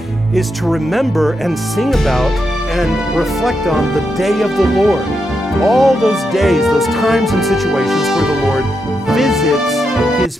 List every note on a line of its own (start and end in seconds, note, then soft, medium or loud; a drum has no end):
0.06 0.48 A1 soft
0.06 0.48 A2 medium
0.30 0.76 C#4 soft
0.30 0.76 E4 soft
0.30 0.75 A4 soft
0.53 0.95 A1 medium
0.53 0.95 A2 medium
0.77 1.22 C#4 soft
0.77 1.22 E4 soft
0.77 1.22 A4 soft
1.00 1.41 A1 soft
1.00 1.41 A2 soft
1.24 1.68 C#4 soft
1.24 1.69 E4 soft
1.24 1.46 A4 soft
1.45 1.88 A1 soft
1.45 1.87 A2 soft
1.45 1.89 G4 medium
1.45 1.95 G4 medium
1.45 1.90 G4 medium
1.45 1.89 G5 medium
1.69 1.92 C#4 soft
1.69 1.93 E4 soft
1.69 1.93 A4 soft
1.91 2.01 D2 medium
1.91 2.57 D3 medium
1.91 3.70 F3 medium
1.91 2.14 A3 medium
1.91 3.69 D4 medium
1.91 2.79 F4 medium
1.91 3.70 F4 medium
1.91 2.39 A4 medium
1.91 2.40 A4 medium
1.91 2.39 A4 medium
1.91 3.70 F5 medium
1.91 2.37 A5 medium
1.91 5.49 D6 medium
1.91 concert bass drum medium
1.91 crash medium
2.15 2.23 D2 medium
2.15 2.24 D2 medium
2.15 2.25 F3 medium
2.37 2.73 D5 medium
2.37 2.72 D5 loud
2.37 2.74 D5 medium
2.37 2.72 D6 medium
2.71 2.82 C5 medium
2.71 2.84 C5 medium
2.71 2.83 C5 medium
2.71 2.83 C6 medium
2.82 2.91 D2 medium
2.82 2.92 D2 medium
2.82 3.04 A3 medium
2.82 3.71 D4 medium
2.82 3.29 B4 medium
2.82 3.28 B4 loud
2.82 3.29 B4 medium
2.82 3.29 B5 medium
3.05 3.13 D2 medium
3.05 3.15 D2 medium
3.05 3.14 F3 medium
3.28 3.36 D2 medium
3.28 3.38 D2 soft
3.28 3.38 D3 medium
3.28 3.72 A4 medium
3.28 3.71 A4 medium
3.28 3.73 A4 medium
3.28 3.73 A5 medium
3.51 3.59 D2 soft
3.51 3.60 D2 medium
3.51 3.60 F3 medium
3.72 3.81 D2 medium
3.72 3.82 D2 medium
3.72 4.36 D3 medium
3.72 7.26 G3 medium
3.72 5.48 B3 medium
3.72 4.17 B3 medium
3.72 3.94 B3 medium
3.72 5.52 D4 medium
3.72 4.16 G4 medium
3.72 4.17 G4 medium
3.72 4.15 G5 medium
3.72 7.29 G5 medium
3.95 4.03 D2 medium
3.95 4.05 D2 medium
3.95 4.05 G3 medium
4.17 5.06 B3 medium
4.17 5.05 G4 medium
4.17 5.08 G4 medium
4.17 5.05 G4 medium
4.17 5.05 G5 medium
4.62 4.70 D2 medium
4.62 4.71 D2 medium
4.62 4.84 B3 medium
4.84 4.92 D2 medium
4.84 4.93 D2 medium
4.84 4.93 G3 medium
5.06 5.15 D2 medium
5.06 5.15 D3 medium
5.06 5.98 D4 medium
5.06 5.54 F4 medium
5.06 5.52 F4 medium
5.06 5.53 F4 loud
5.06 5.52 F5 medium
5.29 5.37 D2 medium
5.29 5.38 G3 medium
5.52 5.60 D#2 medium
5.52 5.73 D#3 medium
5.52 5.73 G3 medium
5.52 7.26 A#3 medium
5.52 5.98 G4 medium
5.52 5.96 G5 medium
5.52 7.30 A#5 medium
5.74 5.82 D#2 medium
5.74 5.83 D#2 medium
5.74 5.83 D#3 medium
5.96 6.41 C4 medium
5.96 6.30 D5 loud
5.96 6.32 D5 loud
5.96 6.31 D5 loud
5.96 6.30 D6 medium
6.30 6.40 C5 medium
6.30 6.42 C5 medium
6.30 6.42 C6 medium
6.41 6.50 D#2 medium
6.41 6.50 D#2 loud
6.41 6.62 G3 medium
6.41 7.32 A#3 medium
6.41 6.83 A#4 medium
6.41 6.86 A#4 medium
6.41 6.85 A#4 loud
6.41 6.86 A#5 loud
6.64 6.72 D#2 medium
6.64 6.72 D#3 medium
6.84 6.94 D#2 medium
6.84 6.95 D#2 medium
6.84 6.95 D#3 medium
6.84 7.27 A4 medium
6.84 7.29 A4 loud
6.84 7.30 A4 loud
6.84 7.31 A5 medium
7.08 7.16 D#2 medium
7.08 7.17 D#2 medium
7.08 7.17 D#3 medium
7.28 7.38 G1 loud
7.28 7.39 G2 loud
7.28 7.51 D3 medium
7.28 9.04 G3 medium
7.28 9.04 B3 medium
7.28 7.78 B3 medium
7.28 9.07 D4 medium
7.28 7.73 G4 loud
7.28 7.73 G4 medium
7.28 7.74 G4 loud
7.28 7.73 G5 medium
7.28 9.04 G5 medium
7.28 9.07 B5 medium
7.52 7.61 G1 medium
7.52 7.60 G2 medium
7.52 7.61 D3 medium
7.74 8.21 D4 medium
7.74 8.61 G4 loud
7.74 8.62 G4 loud
7.74 8.62 G5 medium
8.19 8.27 G1 loud
8.19 8.28 G2 loud
8.19 8.40 D3 medium
8.19 8.80 E4 medium
8.41 8.49 G1 medium
8.41 8.50 G2 medium
8.41 8.51 D3 medium
8.63 8.71 G1 medium
8.63 8.72 G2 medium
8.63 8.72 D3 medium
8.85 8.93 G1 medium
8.85 8.94 G2 medium
8.85 8.94 D3 medium
9.06 9.15 D2 loud
9.06 9.17 D2 loud
9.06 9.70 D3 loud
9.06 9.27 D3 loud
9.06 9.23 F3 medium
9.06 9.48 D4 medium
9.06 9.23 D4 medium
9.06 10.26 D4 medium
9.06 9.54 A4 loud
9.06 9.53 A4 medium
9.06 9.49 A4 loud
9.06 10.26 F5 medium
9.06 9.49 A5 loud
9.06 10.26 D6 loud
9.29 9.37 D2 medium
9.29 9.39 D2 medium
9.29 9.37 D3 medium
9.51 10.26 B3 loud
9.51 9.84 D5 loud
9.51 9.85 D5 loud
9.51 9.86 D5 loud
9.51 9.85 D6 loud
9.85 9.90 C5 loud
9.85 9.98 C5 loud
9.85 9.97 C5 loud
9.85 9.96 C6 loud
9.95 10.04 D2 loud
9.95 10.05 D2 loud
9.95 10.17 D3 loud
9.95 10.11 F3 medium
9.95 10.11 D4 medium
9.95 10.26 B4 loud
9.95 10.26 B5 loud
10.18 10.26 D2 medium
10.18 10.26 D3 medium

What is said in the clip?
is to remember and sing about and reflect on the day of the Lord. All those days, those times and situations where the Lord visits his